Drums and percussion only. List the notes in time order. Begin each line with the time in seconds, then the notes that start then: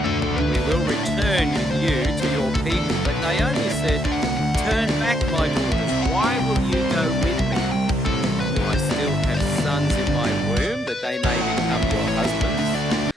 0.06 mid tom
0.22 floor tom
0.38 floor tom
0.54 kick, open hi-hat
0.72 kick
0.88 snare, open hi-hat
1.22 kick, open hi-hat
1.38 kick
1.54 snare, open hi-hat
1.88 kick, open hi-hat
2.05 kick
2.22 snare, open hi-hat
2.55 kick, open hi-hat
2.72 kick
2.89 snare, open hi-hat
3.05 kick
3.22 open hi-hat
3.39 kick
3.55 snare, open hi-hat
3.88 kick, open hi-hat
4.05 kick
4.22 snare, open hi-hat
4.54 kick, open hi-hat
4.71 kick
4.88 snare, open hi-hat
5.21 kick, open hi-hat
5.38 kick
5.56 snare, open hi-hat
5.72 kick
5.89 crash
6.05 kick
6.23 snare, open hi-hat
6.56 kick, open hi-hat
6.73 kick
6.90 snare, open hi-hat
7.22 kick, open hi-hat
7.39 kick
7.55 snare, open hi-hat
7.89 kick, open hi-hat
8.06 kick
8.23 snare, open hi-hat
8.56 kick, open hi-hat
8.73 kick
8.90 snare, open hi-hat
9.24 kick, open hi-hat
9.40 kick
9.57 snare, open hi-hat
9.90 kick, open hi-hat
10.07 kick
10.23 snare, open hi-hat
10.56 kick, crash
11.23 kick, crash
11.57 snare, open hi-hat
11.83 kick
11.90 kick, open hi-hat
12.24 snare, open hi-hat
12.41 kick
12.57 open hi-hat
12.90 snare, open hi-hat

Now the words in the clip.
we will return with you to your people. But Naomi said, Turn back, my daughters. Why will you go with me? Do I still have sons in my womb that they may become your husbands?